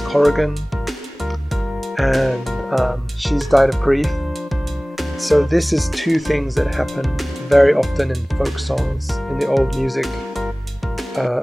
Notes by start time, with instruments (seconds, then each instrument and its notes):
Already playing: synth stab G3 F4 A#4
0.25 sub bass G1, synth stab G3 F4 A#4, closed hi-hat
0.57 closed hi-hat
0.72 sub bass A1, synth stab G3 F4 A#4, kick
0.88 cross-stick, snare, closed hi-hat
1.04 closed hi-hat
1.20 sub bass D2, synth stab G3 F4 A#4, closed hi-hat
1.51 sub bass G1, synth stab G3 F4 A#4, kick, closed hi-hat
1.83 closed hi-hat
1.99 sub bass G1, synth stab G3 F4 A#4, kick
2.14 snare, closed hi-hat
2.46 sub bass G1, synth stab G3 F4 A#4, closed hi-hat
2.77 sub bass A1, synth stab G3 F4 A#4, kick, closed hi-hat
3.09 closed hi-hat
3.25 sub bass G1, synth stab G3 F4 A#4, kick
3.41 cross-stick, closed hi-hat
3.57 closed hi-hat
3.72 sub bass G1, synth stab G3 F4 A#4, kick, closed hi-hat
4.04 sub bass D2, synth stab F3 D4 C5, kick, closed hi-hat
4.36 closed hi-hat
4.51 sub bass C2, synth stab F3 D4 C5, kick
4.67 closed hi-hat
4.98 sub bass D2, synth stab F3 D4 C5, snare, closed hi-hat
5.30 sub bass D2, synth stab F3 D4 C5, closed hi-hat
5.62 closed hi-hat
5.78 sub bass E2, synth stab F3 D4 C5, kick
5.93 cross-stick, snare, closed hi-hat
6.10 closed hi-hat
6.25 sub bass A1, synth stab F3 D4 C5, closed hi-hat
6.56 sub bass D2, synth stab F3 D4 C5, kick, closed hi-hat
6.72 closed hi-hat
6.88 closed hi-hat
7.04 sub bass D2, synth stab F3 D4 C5, kick
7.20 snare, closed hi-hat
7.36 closed hi-hat
7.51 sub bass D2, synth stab F3 D4 C5, closed hi-hat
7.83 sub bass E2, synth stab F3 D4 C5, kick, closed hi-hat
7.99 closed hi-hat
8.15 closed hi-hat
8.30 sub bass D2, synth stab F3 D4 C5, kick
8.46 cross-stick, snare, closed hi-hat
8.77 sub bass D2, synth stab F3 D4 C5, kick, closed hi-hat
9.09 sub bass G1, synth stab G3 F4 A#4, kick, closed hi-hat
9.41 closed hi-hat
9.56 sub bass F1, synth stab G3 F4 A#4, kick
9.73 closed hi-hat
10.04 sub bass A1, synth stab G3 F4 A#4, snare, closed hi-hat
10.35 sub bass G1, synth stab G3 F4 A#4, closed hi-hat
10.67 closed hi-hat
10.83 sub bass A1, synth stab G3 F4 A#4, kick
10.99 cross-stick, snare, closed hi-hat
11.15 closed hi-hat